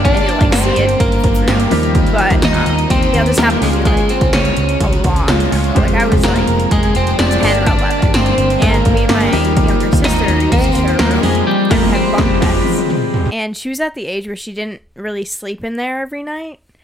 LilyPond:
<<
  \new Staff \with { instrumentName = "Violin section" } { \time 4/4 \key f \minor \tempo 4 = 126 d''4 c''4 bes'4. r8 | r4 ees''4 c''4 bes'8 aes'8 | aes'8 c''8 des''4 r2 | r4 bes'4 aes'8 c''8 d''4 |
d''4 c''4 bes'4. r8 | r4 ees''4 c''4 bes'8 aes'8 | r1 | }
  \new Staff \with { instrumentName = "Clean electric guitar" } { \time 4/4 \key f \minor d'4 c'4 bes4. r8 | r4 ees'4 c'4 bes8 aes8 | aes8 c'8 des'4 r2 | r4 bes4 aes8 c'8 d'4 |
d'4 c'4 bes4. r8 | r4 ees'4 c'4 bes8 aes8 | g8 bes8 c'4 r2 | }
  \new Staff \with { instrumentName = "Grand piano" } { \time 4/4 \key f \minor <bes d' g'>4 r2 <bes d' g'>8 <f g bes ees' g'>8~ | <f g bes ees' g'>4 r2 <f g bes ees' g'>8 <aes des' f'>8~ | <aes des' f'>4 r2 <aes des' f'>8 <aes des' f'>8 | <aes c' f' g' c''>4. r4. <aes c' f' g' c''>8 <bes d' g'>8~ |
<bes d' g'>4 r2 <bes d' g'>8 <f g bes ees' g'>8~ | <f g bes ees' g'>4 r2 <f g bes ees' bes'>8 <f g aes c' g'>8 | r8 <f g aes c' g'>8 r8 <f g aes c' g'>8 <f g aes c' g'>8 r4. | }
  \new Staff \with { instrumentName = "Distorted electric guitar" } { \clef bass \time 4/4 \key f \minor <g, d g>2 <g, d g>4. <bes ees'>8 | <ees bes ees'>2 <ees bes ees'>4. <aes des'>8 | <des aes des'>2 <des aes des'>4. <aes des'>8 | <f, c f>2 <f, c f>4. <d g>8 |
<g, d g>2 <g, d g>4. <bes ees'>8 | <ees bes ees'>2 <ees bes ees'>4. <c f>8 | r8 <f, c f>8 r8 <f, c f>8 <f, c f>8 r4. | }
  \new Staff \with { instrumentName = "Picked electric bass" } { \clef bass \time 4/4 \key f \minor g,,8 r16 g,,16 g,,8 g,,8 g,,8 g,,8 g,,8 ees,8~ | ees,8 r16 ees,16 ees,8 ees,8 ees,8 ees,8 ees,8 des,8~ | des,8 r16 des,16 des,8 des,8 des,8 des,8 des,8 des,8 | f,,8 r16 f,,16 f,,8 f,,8 f,,8 f,,8 f,,8 g,,8~ |
g,,8 r16 g,,16 g,,8 g,,8 g,,8 g,,8 g,,8 ees,8~ | ees,8 r16 ees,16 ees,8 ees,8 ees,8 ees,8 ees,8 f,8 | r8 f,,8 r8 f,,8 f,,8 r4. | }
  \new DrumStaff \with { instrumentName = "Drums" } \drummode { \time 4/4 <hh bd>16 hh16 hh16 <hh bd>16 <hh sn tamb>16 hh16 hh16 hh16 <hh bd>16 hh16 <hh bd>16 hh16 <hh sn tamb>16 hh16 hho16 hh16 | <hh bd>16 hh16 hh16 <hh bd>16 <hh sn tamb>16 hh16 hh16 hh16 <hh bd>16 hh16 hh16 hh16 <hh sn tamb>16 hh16 hho16 hh16 | <hh bd>16 hh16 hh16 <hh bd>16 <hh sn tamb>16 hh16 hh16 hh16 <hh bd>16 hh16 <hh bd>16 hh16 <hh sn tamb>16 hh16 hho16 hh16 | <hh bd>16 hh16 hh16 <hh bd>16 <hh sn tamb>16 hh16 hh16 hh16 <hh bd>16 hh16 hh16 hh16 <hh sn tamb>16 hh16 hho16 hh16 |
<hh bd>16 hh16 hh16 <hh bd>16 <hh sn tamb>16 hh16 hh16 hh16 <hh bd>16 hh16 <hh bd>16 hh16 <hh sn tamb>16 hh16 hho16 hh16 | <hh bd>16 hh16 hh16 <hh bd>16 <hh sn tamb>16 hh16 hh16 hh16 <hh bd>16 hh16 hh16 hh16 <hh sn tamb>16 hh16 hho16 hh16 | r8 <cymc bd sn>8 r8 <bd sn>8 <cymc bd sn>8 tommh16 tommh16 toml8 tomfh16 tomfh16 | }
>>